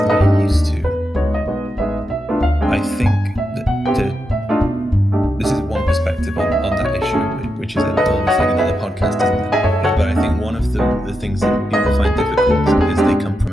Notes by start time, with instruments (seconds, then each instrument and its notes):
Already playing: upright bass A2
0.09 grand piano D#4 A4 B4 D#5
0.20 upright bass G2, grand piano A3 D4 D#4 G4
0.51 upright bass D#2
0.83 upright bass E2, grand piano B4
1.15 upright bass C#2, grand piano G#3 B3 D#4 F#4 C#5
1.34 grand piano D#5
1.46 upright bass B1, grand piano G#3 B3 D#4 F#4
1.77 upright bass A1, grand piano G#3 B3 D#4 G#4 E5
2.08 upright bass B1, grand piano E5
2.29 grand piano A3 B3 D4 F4
2.40 upright bass D2, grand piano F5
2.61 grand piano G#3 C4 D4 G#4 G5
2.72 upright bass E2
3.03 upright bass G2, grand piano G#5
3.35 upright bass A2, grand piano E5
3.66 upright bass B2, grand piano F#5
3.86 grand piano B3 C4 E4 G4 G5
3.98 upright bass C3
4.29 upright bass A2, grand piano E5
4.49 grand piano A3 D4 D#4 F4
4.61 upright bass B2
4.92 upright bass G2
5.12 grand piano A3 D4 D#4 G4
5.23 upright bass C2
5.43 grand piano A3 D4 D#4 G4
5.55 upright bass D2
5.75 grand piano C5
5.86 upright bass E2, grand piano C#5
6.18 upright bass D#2
6.37 grand piano B3 D#4 E4 G#4 D#5
6.49 upright bass C#2, grand piano E5
6.72 grand piano D#5
6.80 upright bass B1
6.85 grand piano C#5
7.02 grand piano A4
7.12 upright bass F#1, grand piano A3 C#4 E4 G#4
7.43 upright bass A1
7.75 upright bass B1, grand piano A3 C#4 D#4 G#4 A4 C#5
7.97 grand piano D#4 A4 B4 D#5
8.06 upright bass C#2
8.26 grand piano F#4 C#5 D#5 F#5, muted upright bass stroke
8.38 upright bass E2, grand piano D#4 G#4 B4 D#5
8.58 grand piano E4 G#4 B4 E5
8.69 upright bass F#2
9.00 upright bass A2, grand piano G#3 B3 D#4 E4 F#4 G#4 B4 E5
9.20 grand piano F#4 B4 D#5 F#5
9.33 upright bass G#2
9.52 grand piano G#4 D#5 E5 G#5
9.63 upright bass F#2, grand piano E4 A4 C#5 E5
9.84 grand piano F#4 A4 C#5 F#5
9.96 upright bass E2
10.16 grand piano A3 C#4 D#4 F#4
10.28 upright bass D#2
10.59 upright bass B1
10.79 grand piano E2 G#3 B3 D#4 F#4
10.91 upright bass E1
11.22 upright bass F#1
11.42 grand piano G#3 B3 D#4 F#4
11.53 upright bass G#1
11.73 grand piano G#3 B3 D#4 G#4 D#5
11.84 upright bass C#2, grand piano B4
12.05 grand piano G#4
12.15 upright bass B1, grand piano A4
12.37 grand piano B4
12.47 upright bass D2, grand piano A4
12.66 grand piano G#3 C4 D4 G4
12.77 upright bass E2, grand piano G#4
12.97 grand piano G#3 C4 D4 G4
13.09 upright bass G#2
13.40 upright bass A2